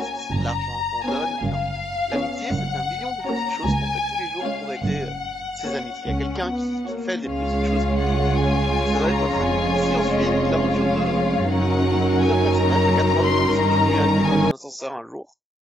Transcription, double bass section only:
Already playing: C#2
0.34 F#1
1.42 F#1
2.51 F#1
3.65 C#2
4.84 F#1
6.06 C#2
7.26 C#2
9.40 F1
11.49 F#1
13.57 G1

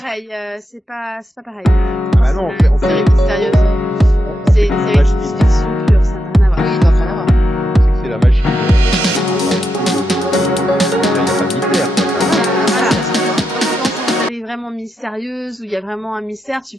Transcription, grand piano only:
1.65 C#3 F#3 G#3 F#4
2.82 C#3 F#3 G#3 F#4
3.52 C#3 F#3 G#3 F#4
4.69 C#3 F#3 G#3 F#4
5.40 D#3 F#3 A#3 F#4
6.57 D#3 F#3 A#3 F#4
7.27 D#3 F#3 A#3 F#4
8.45 D#3 F#3 A#3 F#4
9.15 C#3 F#3 G#3 F#4
10.32 C#3 F#3 G#3 F#4
11.02 C#3 F#3 G#3 F#4
12.19 C#3 F#3 G#3 F#4
12.90 D#3 F#3 A#3 F#4
14.07 D#3 F#3 A#3 F#4

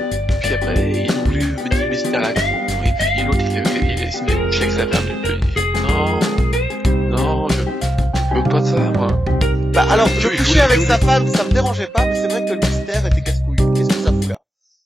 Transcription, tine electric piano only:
0.75 B3 D4 F4 G4
1.72 B3 D4 F4 G4
3.32 B3 D4 F4 G4
4.28 G#3 C4 F4 G#4
5.89 G#3 C4 F4 A#4
6.85 G3 C4 D#4 G4
7.81 F5
8.14 G5
8.31 G#5
8.45 G3 C4 D#4 G4 F5
8.78 D#5
8.95 D5
9.09 C5
9.40 G3 C4 D#4 G4
11.01 G3 C4 D#4 G4
11.97 G3 C4 D#4 G4
13.58 G3 C4 D#4 G4

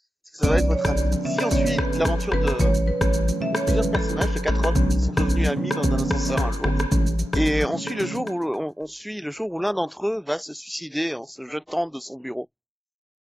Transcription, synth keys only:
0.43 D3 F#3 B3 C#4
0.85 D3 F#3 B3 C#4
1.24 D3 F#3 B3 C#4
1.51 D3 F#3 B3 C#4
1.93 D3 F#3 B3 C#4
2.32 D3 F#3 B3 C#4
2.59 E3 G3 A3 C#4
3.01 E3 G3 A3 C#4
3.40 E3 G3 A3 C#4
3.67 E3 G3 A3 C#4
4.09 E3 G3 A3 C#4
4.48 E3 G3 A3 C#4
4.75 D3 F#3 B3 C#4
5.17 D3 F#3 B3 C#4
5.56 D3 F#3 B3 C#4
5.83 D3 F#3 B3 C#4
6.25 D3 F#3 B3 C#4
6.64 D3 F#3 B3 C#4
6.91 E3 G3 A3 C#4
7.33 E3 G3 A3 C#4
7.72 E3 G3 A3 C#4
8.00 E3 G3 A3 C#4
8.42 E3 G3 A3 C#4
8.81 E3 G3 A3 C#4

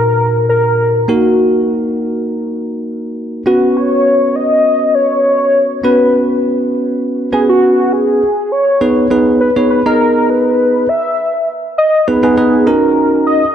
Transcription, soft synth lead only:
Already playing: A#4
0.49 A#4
1.09 F#4
3.47 F#4
3.77 C#5
4.35 D#5
4.95 C#5
5.84 B4
7.33 G#4
7.49 F#4
7.93 G#4
8.52 C#5
9.41 B4
9.70 B4
9.86 A#4
10.30 B4
10.89 E5
11.78 D#5
12.08 B4
12.24 G#4
12.67 A#4
13.27 D#5

